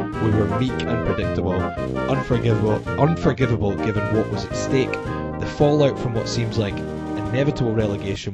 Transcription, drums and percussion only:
0.12 concert bass drum, snare, crash
0.67 concert bass drum, snare
1.22 concert bass drum, snare
1.58 snare
1.77 concert bass drum, snare
2.31 concert bass drum, snare
2.86 concert bass drum, snare
3.40 concert bass drum, snare
3.77 snare
3.95 concert bass drum, snare
4.50 concert bass drum, snare, crash
5.05 concert bass drum, snare
5.60 concert bass drum, snare
5.96 snare
6.14 concert bass drum, snare
6.69 concert bass drum, snare
7.24 concert bass drum, snare
7.79 concert bass drum, snare

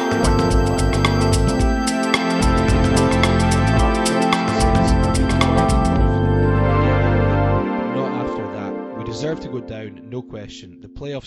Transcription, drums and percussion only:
0.11 mid tom, shaker
0.23 kick, shaker
0.39 mid tom, shaker
0.50 kick, shaker
0.66 shaker
0.78 kick, shaker
0.93 cross-stick, shaker
1.05 cross-stick, shaker
1.21 shaker
1.32 kick, shaker
1.48 shaker
1.60 kick, shaker
1.87 shaker
2.03 shaker
2.14 cross-stick, shaker
2.30 shaker
2.41 kick, shaker
2.57 shaker
2.68 kick, mid tom, shaker
2.84 mid tom, shaker
2.97 shaker
3.11 cross-stick, shaker
3.23 cross-stick, shaker
3.40 shaker
3.51 shaker
3.67 shaker
3.77 kick, shaker
3.94 shaker
4.06 shaker
4.22 shaker
4.33 cross-stick, shaker
4.48 mid tom, shaker
4.59 kick, shaker
4.75 mid tom, shaker
4.87 kick, shaker
5.03 shaker
5.14 kick, shaker
5.29 cross-stick, shaker
5.41 cross-stick, shaker
5.58 shaker
5.69 kick, shaker
5.85 shaker
5.96 kick

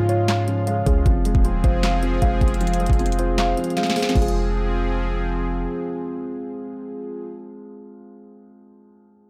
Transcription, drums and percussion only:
0.09 closed hi-hat
0.28 snare, clap, closed hi-hat
0.48 closed hi-hat
0.67 closed hi-hat
0.86 kick, closed hi-hat
1.06 kick, closed hi-hat
1.25 closed hi-hat
1.35 kick
1.45 closed hi-hat
1.64 kick, closed hi-hat
1.83 snare, clap, closed hi-hat
2.03 closed hi-hat
2.22 kick, closed hi-hat
2.41 kick, closed hi-hat
2.48 closed hi-hat
2.54 closed hi-hat
2.61 closed hi-hat
2.67 closed hi-hat
2.74 closed hi-hat
2.80 closed hi-hat
2.86 kick, closed hi-hat
2.93 closed hi-hat
2.99 closed hi-hat
3.06 closed hi-hat
3.12 closed hi-hat
3.19 closed hi-hat
3.38 snare, clap, closed hi-hat
3.57 closed hi-hat
3.64 closed hi-hat
3.70 closed hi-hat
3.77 snare, closed hi-hat
3.83 snare, closed hi-hat
3.90 snare
3.96 snare, closed hi-hat, open hi-hat
4.03 snare, closed hi-hat
4.09 snare, closed hi-hat
4.15 kick, closed hi-hat, crash
4.22 closed hi-hat
4.28 closed hi-hat

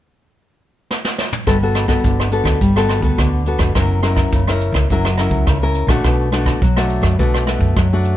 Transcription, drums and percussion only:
0.91 snare
1.05 snare
1.18 snare
1.32 mid tom
1.47 kick, cross-stick, closed hi-hat
1.75 cross-stick, closed hi-hat
1.88 kick, cross-stick, closed hi-hat
2.04 kick, closed hi-hat
2.20 cross-stick, closed hi-hat
2.32 closed hi-hat
2.45 kick, cross-stick, closed hi-hat
2.61 kick, closed hi-hat
2.76 cross-stick, closed hi-hat
2.89 cross-stick, closed hi-hat
3.02 kick, closed hi-hat
3.18 kick, cross-stick, closed hi-hat
3.46 closed hi-hat
3.59 kick, cross-stick, closed hi-hat
3.75 kick, cross-stick, closed hi-hat
4.03 cross-stick, closed hi-hat
4.16 kick, cross-stick, closed hi-hat
4.32 kick, closed hi-hat
4.48 cross-stick, closed hi-hat
4.60 closed hi-hat
4.74 kick, cross-stick
4.90 kick, closed hi-hat
5.05 cross-stick, closed hi-hat
5.18 cross-stick, closed hi-hat
5.31 kick, closed hi-hat
5.47 kick, cross-stick, closed hi-hat
5.62 closed hi-hat
5.75 closed hi-hat
5.88 kick, cross-stick, closed hi-hat
6.04 kick, cross-stick, closed hi-hat
6.32 cross-stick, closed hi-hat
6.46 kick, cross-stick, closed hi-hat
6.61 kick, closed hi-hat
6.77 cross-stick, closed hi-hat
6.90 closed hi-hat
7.03 kick, cross-stick, closed hi-hat
7.19 kick, closed hi-hat
7.34 cross-stick, closed hi-hat
7.47 cross-stick, closed hi-hat
7.60 kick, closed hi-hat
7.76 kick, cross-stick, closed hi-hat
8.04 closed hi-hat

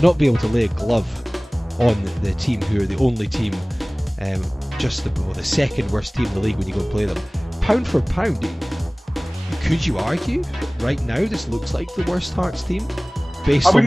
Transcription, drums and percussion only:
0.07 kick, open hi-hat
0.25 open hi-hat
0.35 kick
0.43 snare, open hi-hat
0.53 closed hi-hat
0.61 open hi-hat
0.71 kick
0.79 open hi-hat
0.89 snare
0.97 open hi-hat
1.16 open hi-hat
1.26 snare
1.34 snare, open hi-hat
1.44 closed hi-hat
1.52 kick, open hi-hat
1.70 open hi-hat
1.89 snare, open hi-hat
2.07 snare, open hi-hat
2.17 kick
2.25 kick, open hi-hat
2.43 open hi-hat
2.53 closed hi-hat
2.61 snare, open hi-hat
2.80 open hi-hat
2.90 snare
2.98 kick, open hi-hat
3.16 open hi-hat
3.26 kick
3.34 snare, open hi-hat
3.44 closed hi-hat
3.52 snare, open hi-hat
3.62 closed hi-hat
3.71 kick, open hi-hat
3.80 snare, open hi-hat
3.89 closed hi-hat
3.99 kick, open hi-hat
4.07 kick, open hi-hat
4.25 open hi-hat
4.35 kick, open hi-hat
4.43 kick, open hi-hat
4.61 open hi-hat
4.80 snare, open hi-hat
4.98 snare, open hi-hat
5.08 kick
5.16 kick, open hi-hat
5.34 open hi-hat
5.44 closed hi-hat
5.52 snare, open hi-hat
5.71 open hi-hat
5.81 snare
5.89 kick, open hi-hat
6.07 open hi-hat
6.17 kick
6.25 snare, open hi-hat
6.35 closed hi-hat
6.43 open hi-hat
6.53 kick
6.61 open hi-hat
6.71 snare
6.80 open hi-hat
6.98 open hi-hat
7.08 snare
7.16 snare, open hi-hat
7.26 closed hi-hat
7.34 kick, open hi-hat
7.52 open hi-hat
7.70 snare, open hi-hat
7.89 snare, open hi-hat
7.99 kick
8.07 kick, open hi-hat
8.25 open hi-hat
8.35 closed hi-hat
8.43 snare, open hi-hat
8.61 snare, open hi-hat
8.71 snare, open hi-hat
8.79 kick, open hi-hat
8.98 open hi-hat
9.08 kick
9.16 snare, open hi-hat
9.26 closed hi-hat
9.34 open hi-hat
9.52 snare, open hi-hat
9.71 snare, open hi-hat
9.80 kick
9.89 open hi-hat
9.99 snare, open hi-hat
10.07 snare, open hi-hat
10.17 snare, open hi-hat
10.21 kick, snare, open hi-hat
10.25 open hi-hat
10.43 open hi-hat
10.62 snare, open hi-hat
10.80 snare, open hi-hat
10.90 kick
10.98 kick, open hi-hat
11.16 open hi-hat
11.26 closed hi-hat
11.34 snare, open hi-hat
11.52 open hi-hat
11.62 snare
11.70 kick, open hi-hat
11.89 open hi-hat
11.99 kick
12.07 snare, open hi-hat
12.17 closed hi-hat
12.25 open hi-hat
12.35 kick
12.43 open hi-hat
12.53 snare
12.61 open hi-hat
12.79 open hi-hat
12.90 snare
12.98 snare, open hi-hat
13.08 closed hi-hat
13.16 kick, open hi-hat
13.34 open hi-hat
13.52 snare, open hi-hat
13.71 snare, open hi-hat

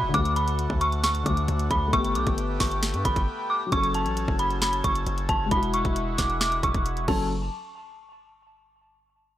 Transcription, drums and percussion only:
0.14 kick, closed hi-hat
0.25 closed hi-hat
0.36 closed hi-hat
0.48 closed hi-hat
0.59 closed hi-hat
0.70 kick
0.81 closed hi-hat
0.92 closed hi-hat
1.04 snare, closed hi-hat
1.15 closed hi-hat
1.26 kick, closed hi-hat
1.37 closed hi-hat
1.48 closed hi-hat
1.59 closed hi-hat
1.71 kick, closed hi-hat
1.93 kick, closed hi-hat
2.05 closed hi-hat
2.15 closed hi-hat
2.27 kick, closed hi-hat
2.38 closed hi-hat
2.60 kick, snare, open hi-hat
2.71 closed hi-hat
2.83 snare, closed hi-hat
2.94 closed hi-hat
3.05 kick, closed hi-hat
3.16 kick, closed hi-hat
3.72 kick, closed hi-hat
3.84 closed hi-hat
3.94 closed hi-hat
4.06 closed hi-hat
4.17 closed hi-hat
4.28 kick
4.39 closed hi-hat
4.51 closed hi-hat
4.62 snare, closed hi-hat
4.73 closed hi-hat
4.84 kick, closed hi-hat
4.95 closed hi-hat
5.07 closed hi-hat
5.18 closed hi-hat
5.29 kick, closed hi-hat
5.51 kick, closed hi-hat
5.63 closed hi-hat
5.74 closed hi-hat
5.85 kick, closed hi-hat
5.96 closed hi-hat
6.18 kick, snare, closed hi-hat
6.30 closed hi-hat
6.41 snare, closed hi-hat
6.52 closed hi-hat
6.63 kick, closed hi-hat
6.74 kick, closed hi-hat
6.86 closed hi-hat
6.97 closed hi-hat
7.08 kick, crash

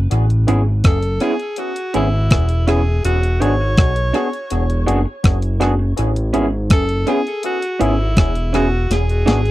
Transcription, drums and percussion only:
0.11 closed hi-hat
0.30 closed hi-hat
0.48 closed hi-hat
0.84 kick, cross-stick, closed hi-hat
1.02 closed hi-hat
1.20 closed hi-hat
1.40 closed hi-hat
1.56 closed hi-hat
1.76 closed hi-hat
1.94 closed hi-hat
2.31 kick, cross-stick, closed hi-hat
2.49 closed hi-hat
2.68 cross-stick, closed hi-hat
3.05 closed hi-hat
3.23 closed hi-hat
3.42 closed hi-hat
3.77 kick, cross-stick, closed hi-hat
3.96 closed hi-hat
4.14 closed hi-hat
4.33 closed hi-hat
4.50 closed hi-hat
4.70 closed hi-hat
4.88 closed hi-hat
5.24 kick, cross-stick, closed hi-hat
5.42 closed hi-hat
5.61 cross-stick, closed hi-hat
5.97 closed hi-hat
6.16 closed hi-hat
6.34 closed hi-hat
6.70 kick, cross-stick, closed hi-hat
6.89 closed hi-hat
7.07 closed hi-hat
7.27 closed hi-hat
7.43 closed hi-hat
7.62 closed hi-hat
7.81 closed hi-hat
8.17 kick, cross-stick, closed hi-hat
8.35 closed hi-hat
8.54 cross-stick, closed hi-hat
8.91 snare, closed hi-hat
9.09 closed hi-hat
9.28 snare, closed hi-hat
9.46 closed hi-hat

